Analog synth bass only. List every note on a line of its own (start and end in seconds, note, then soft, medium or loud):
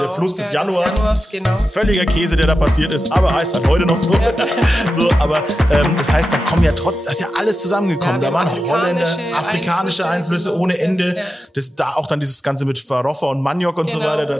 0.96 1.07 A#1 medium
1.10 1.18 A#1 loud
1.45 1.56 A#2 medium
1.59 1.67 G#1 medium
1.83 1.91 F1 medium
2.08 2.16 G#1 medium
2.32 2.40 A#1 medium
2.43 2.53 A#1 loud
2.56 2.65 G#1 medium